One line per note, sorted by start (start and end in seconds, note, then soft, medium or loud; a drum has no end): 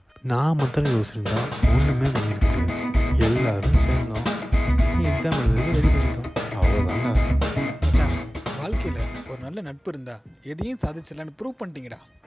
0.59 snare medium
0.85 snare medium
1.25 snare medium
1.36 snare loud
1.51 snare medium
1.63 1.83 C#2 loud
1.63 1.88 B3 medium
1.63 1.88 E4 medium
1.63 1.88 G#4 medium
1.63 1.88 D#5 medium
1.63 kick loud
1.63 crash medium
1.78 snare soft
1.89 closed hi-hat medium
2.04 muted fingered electric bass stroke soft
2.04 muted overdriven electric guitar stroke soft
2.04 snare soft
2.15 muted overdriven electric guitar stroke soft
2.15 snare loud
2.15 closed hi-hat medium
2.31 muted overdriven electric guitar stroke soft
2.41 2.60 B3 medium
2.41 2.57 E4 medium
2.41 2.57 G#4 medium
2.41 2.56 D#5 medium
2.41 muted fingered electric bass stroke soft
2.41 kick loud
2.41 closed hi-hat medium
2.57 2.66 E2 medium
2.57 muted overdriven electric guitar stroke soft
2.68 2.86 B3 medium
2.68 2.83 E4 medium
2.68 2.83 G#4 medium
2.68 2.82 D#5 loud
2.68 closed hi-hat medium
2.83 muted overdriven electric guitar stroke soft
2.83 closed hi-hat medium
2.94 3.09 B3 medium
2.94 3.10 E4 medium
2.94 3.09 G#4 medium
2.94 3.09 D#5 medium
2.94 muted fingered electric bass stroke soft
2.94 kick medium
2.94 closed hi-hat medium
3.10 3.19 C#2 medium
3.10 muted overdriven electric guitar stroke medium
3.20 muted overdriven electric guitar stroke soft
3.20 snare loud
3.20 closed hi-hat medium
3.36 3.45 C#3 medium
3.36 3.47 B3 medium
3.36 3.48 E4 medium
3.36 3.48 G#4 medium
3.36 3.48 D#5 medium
3.47 muted overdriven electric guitar stroke soft
3.47 closed hi-hat medium
3.63 3.72 C2 medium
3.63 muted overdriven electric guitar stroke soft
3.63 snare soft
3.73 3.93 C#2 loud
3.73 3.99 B3 medium
3.73 3.99 E4 loud
3.73 3.99 G#4 medium
3.73 3.99 D#5 loud
3.73 kick loud
3.73 closed hi-hat medium
3.89 snare soft
3.99 closed hi-hat medium
4.14 muted fingered electric bass stroke medium
4.14 muted overdriven electric guitar stroke soft
4.14 snare soft
4.26 muted overdriven electric guitar stroke soft
4.26 snare loud
4.26 closed hi-hat loud
4.42 muted overdriven electric guitar stroke medium
4.52 4.71 B3 medium
4.52 4.68 E4 medium
4.52 4.67 G#4 loud
4.52 4.67 D#5 loud
4.52 muted fingered electric bass stroke medium
4.52 kick medium
4.52 closed hi-hat medium
4.68 4.76 C#2 medium
4.68 muted overdriven electric guitar stroke soft
4.79 4.97 B3 medium
4.79 4.93 E4 medium
4.79 4.93 G#4 medium
4.79 4.93 E5 medium
4.79 muted fingered electric bass stroke soft
4.79 kick medium
4.79 closed hi-hat medium
4.94 5.13 E2 medium
4.94 muted overdriven electric guitar stroke medium
4.94 closed hi-hat medium
5.04 5.19 B3 medium
5.04 5.19 E4 medium
5.04 5.19 G#4 medium
5.04 5.19 E5 medium
5.04 closed hi-hat medium
5.20 muted overdriven electric guitar stroke soft
5.31 muted overdriven electric guitar stroke soft
5.31 muted fingered electric bass stroke soft
5.31 snare loud
5.31 closed hi-hat medium
5.46 5.55 B1 loud
5.46 kick medium
5.57 5.72 B3 medium
5.57 5.72 E4 medium
5.57 5.71 G#4 medium
5.57 5.71 D#5 medium
5.57 closed hi-hat medium
5.72 5.81 C2 medium
5.72 muted overdriven electric guitar stroke soft
5.72 snare soft
5.72 closed hi-hat soft
5.83 6.03 C#2 loud
5.83 6.08 B3 medium
5.83 6.09 E4 medium
5.83 6.09 G#4 loud
5.83 6.09 D#5 medium
5.83 kick loud
5.83 closed hi-hat medium
5.99 snare soft
6.10 closed hi-hat medium
6.24 muted overdriven electric guitar stroke soft
6.24 muted fingered electric bass stroke soft
6.36 muted overdriven electric guitar stroke soft
6.36 snare loud
6.36 closed hi-hat loud
6.51 muted overdriven electric guitar stroke medium
6.62 6.81 B3 loud
6.62 6.78 E4 loud
6.62 6.77 G#4 loud
6.62 6.77 D#5 loud
6.62 muted fingered electric bass stroke soft
6.62 kick loud
6.62 closed hi-hat medium
6.77 6.86 E2 medium
6.77 muted overdriven electric guitar stroke soft
6.88 7.07 B3 medium
6.88 7.05 E4 medium
6.88 7.04 G#4 medium
6.88 7.03 D#5 loud
6.88 closed hi-hat medium
7.03 muted overdriven electric guitar stroke soft
7.03 closed hi-hat medium
7.15 7.30 B3 medium
7.15 7.30 E4 medium
7.15 7.30 G#4 medium
7.15 7.29 D#5 medium
7.15 muted fingered electric bass stroke soft
7.15 kick medium
7.15 closed hi-hat medium
7.29 7.38 C#2 medium
7.29 muted overdriven electric guitar stroke medium
7.41 muted overdriven electric guitar stroke soft
7.41 snare loud
7.41 closed hi-hat medium
7.56 7.65 C#3 loud
7.56 7.68 B3 medium
7.56 7.68 E4 medium
7.56 7.68 G#4 medium
7.56 7.69 D#5 medium
7.67 muted overdriven electric guitar stroke soft
7.67 closed hi-hat medium
7.82 7.91 D#2 medium
7.82 muted overdriven electric guitar stroke medium
7.82 snare soft
7.82 closed hi-hat soft
7.93 8.13 E2 loud
7.93 8.19 B3 medium
7.93 8.19 E4 medium
7.93 8.19 G#4 medium
7.93 8.19 C#5 medium
7.93 kick loud
7.93 closed hi-hat medium
8.09 snare soft
8.19 closed hi-hat medium
8.35 muted fingered electric bass stroke soft
8.35 muted overdriven electric guitar stroke soft
8.35 snare soft
8.46 muted overdriven electric guitar stroke soft
8.46 snare loud
8.46 closed hi-hat loud
8.62 muted overdriven electric guitar stroke soft
8.72 8.91 B3 medium
8.72 8.87 E4 loud
8.72 8.86 G#4 loud
8.72 8.86 C#5 loud
8.72 muted fingered electric bass stroke soft
8.72 kick medium
8.72 closed hi-hat medium
8.87 8.95 E2 medium
8.87 muted overdriven electric guitar stroke soft
8.98 9.17 B3 medium
8.98 9.14 E4 medium
8.98 9.14 G#4 medium
8.98 9.14 D#5 medium
8.98 kick medium
8.98 snare medium
9.14 muted overdriven electric guitar stroke soft
9.14 snare medium
9.26 9.40 B3 medium
9.26 9.40 E4 medium
9.26 9.40 G#4 medium
9.26 9.41 D#5 medium
9.26 muted fingered electric bass stroke soft
9.40 9.49 F#2 medium
9.40 muted overdriven electric guitar stroke soft
9.40 high tom medium
9.52 9.62 E3 loud
9.52 muted overdriven electric guitar stroke soft
9.66 9.75 E2 medium
9.66 muted overdriven electric guitar stroke soft
9.77 9.95 B3 medium
9.77 9.93 E4 medium
9.77 9.92 G#4 medium
9.77 9.92 C#5 medium
9.77 floor tom loud
9.92 10.01 D#2 medium
9.92 muted overdriven electric guitar stroke soft
9.92 floor tom medium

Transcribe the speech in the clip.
நான் மாத்திரம் யோசிச்சிருந்தா ஒன்றுமே பண்ணியிருக்க முடியாது. எல்லாரும் சேர்ந்தோம். நீ எக்ஸாம் எழுதுறதுக்கு ரெடி பண்ணிட்டோம். அவ்வளோதான்டா மச்சான் வாழ்க்கையில் ஒரு நல்ல நட்பு இருந்தா எதையும் சாதிச்சிடலான்னு ப்ரூவ் பண்ணிட்டீங்கடா.